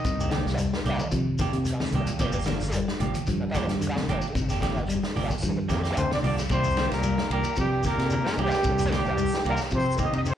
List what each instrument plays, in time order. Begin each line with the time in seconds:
Already playing: trombone section D#3, trombone D#4, trumpet D#5
0.04 fingered electric bass C2, clean electric guitar C3, kick, closed hi-hat, shekere
0.20 clean electric guitar A#3 D4 G4, shekere
0.30 clean electric guitar D3 D#3 A#3 G4, muted clean electric guitar stroke, snare, closed hi-hat, high conga
0.46 fingered electric bass C2, snare, shekere
0.58 clean electric guitar G3, closed hi-hat, shekere
0.73 snare
0.85 fingered electric bass C2, clean electric guitar D#3 A#3 D4 G4, closed hi-hat, low conga, shekere
1.00 high conga, shekere
1.11 fingered electric bass C3, clean electric guitar F3, kick, closed hi-hat, high conga, shekere
1.38 clean electric guitar D#3 A#3 D4 G4, kick, snare, closed hi-hat, high conga, shekere
1.52 fingered electric bass C3, closed hi-hat, shekere
1.65 muted clean electric guitar stroke, closed hi-hat, shekere
1.80 clean electric guitar C3, snare, high conga
1.92 fingered electric bass C2, clean electric guitar D#3 A#3 D4 G4, closed hi-hat, low conga, shekere
2.07 closed hi-hat, high conga, low conga, shekere
2.19 fingered electric bass G1, clean electric guitar C3 F3 A#3 D4 G4, kick, closed hi-hat, shekere
2.32 clean electric guitar A#3 D4 G4, shekere
2.45 clean electric guitar D3 F3 A#3 D4, muted clean electric guitar stroke, snare, closed hi-hat, high conga
2.60 fingered electric bass G1, snare, shekere
2.72 clean electric guitar G3, closed hi-hat, shekere
2.88 snare
2.99 fingered electric bass G1, clean electric guitar F3 A#3 D4 G4, closed hi-hat, low conga, shekere
3.14 closed hi-hat, high conga, shekere
3.26 fingered electric bass G2, clean electric guitar F3, kick, closed hi-hat, shekere
3.54 clean electric guitar D#3 F3 A#3 D4 G4, kick, snare, closed hi-hat, high conga, shekere
3.68 fingered electric bass G2, snare, closed hi-hat, high conga, shekere
3.81 clean electric guitar D3, closed hi-hat, shekere
3.96 clean electric guitar C3, snare, high conga
4.08 fingered electric bass G1, clean electric guitar F3 A#3 D4 G4, closed hi-hat, low conga, shekere
4.22 shekere
4.35 fingered electric bass G1, clean electric guitar C3, kick, closed hi-hat, shekere
4.49 clean electric guitar A#3 D4 G4, snare, shekere
4.61 clean electric guitar D3 F3 A#3 D4 G4, kick, snare, closed hi-hat, high conga
4.76 fingered electric bass G1, shekere
4.88 clean electric guitar G3, closed hi-hat, shekere
5.03 snare
5.15 fingered electric bass G1, clean electric guitar F3 A#3 D4 G4, open hi-hat, low conga, shekere
5.30 kick, high conga, shekere
5.42 fingered electric bass G2, clean electric guitar F3, kick, closed hi-hat, high conga, shekere
5.68 fingered electric bass F2, clean electric guitar D#3 F3 A#3 D4 G4, kick, snare, closed hi-hat, high conga, shekere
5.83 clean electric guitar A#3 D4 G4, snare, closed hi-hat, shekere
5.97 fingered electric bass D2, trombone section C3, clean electric guitar D3, trombone C4, trumpet C5, closed hi-hat, shekere
6.11 clean electric guitar C3, trombone section D3, trombone D4, trumpet D5, snare, high conga
6.22 fingered electric bass C2, trombone section D3, clean electric guitar F3 A#3 D4 G4, trombone D4, trumpet D5, open hi-hat, low conga, shekere
6.38 snare, closed hi-hat, high conga, shekere
6.49 fingered electric bass C2, trombone section C3, clean electric guitar C3 D#3 A#3 D4 G4, trombone C4, trumpet C5, kick, ride bell, shekere
6.64 shekere
6.77 clean electric guitar D3 D#3 A#3 D4 G4, snare, ride bell
6.90 fingered electric bass C2, trombone section A#2, trombone A#3, trumpet A#4, snare, ride bell, shekere
7.03 clean electric guitar G3, ride bell, shekere
7.18 snare
7.29 fingered electric bass C2, trombone section A#2, clean electric guitar D#3 A#3 D4 G4, trombone A#3, trumpet A#4, ride bell, shekere
7.44 ride bell, shekere
7.56 trombone section G2, fingered electric bass C3, clean electric guitar F3, trombone G3, trumpet G4, kick, ride bell, shekere
7.83 trombone section A#2, clean electric guitar D#3 A#3, trombone A#3, trumpet A#4, kick, snare, ride bell, shekere
7.87 clean electric guitar G4
7.98 fingered electric bass C3, clean electric guitar A#3 D4 G4, snare, ride bell, shekere
8.10 clean electric guitar D3, ride bell, shekere
8.24 clean electric guitar C3, snare
8.37 fingered electric bass C2, trombone section G2, clean electric guitar D#3 A#3 D4 G4, trombone G3, trumpet G4, ride bell, shekere
8.51 snare, shekere
8.63 fingered electric bass C2, clean electric guitar C3, kick, ride bell, shekere
8.79 clean electric guitar A#3 D4 G4, shekere
8.90 trombone section G2, clean electric guitar D3 D#3 A#3 D4 G4, trombone G3, snare, ride bell
8.95 trumpet G4
9.05 fingered electric bass C2, shekere
9.18 clean electric guitar G3, ride bell, shekere
9.34 snare
9.44 fingered electric bass C2, trombone section A#2, clean electric guitar D#3 A#3 D4 G4, trombone A#3, ride bell, shekere
9.49 trumpet A#4
9.57 snare, shekere
9.71 trombone section C3, fingered electric bass C3, clean electric guitar F3, trombone C4, kick, ride bell, shekere
9.75 trumpet C5
9.98 clean electric guitar D#3 A#3 G4, trombone section D#3, trombone D#4, kick, ride bell, shekere
10.04 trumpet D#5
10.11 fingered electric bass C3, trombone section D#3, trombone D#4, ride bell, shekere
10.16 trumpet D#5
10.24 trombone section C3, clean electric guitar D3, trombone C4, ride bell, shekere
10.29 trumpet C5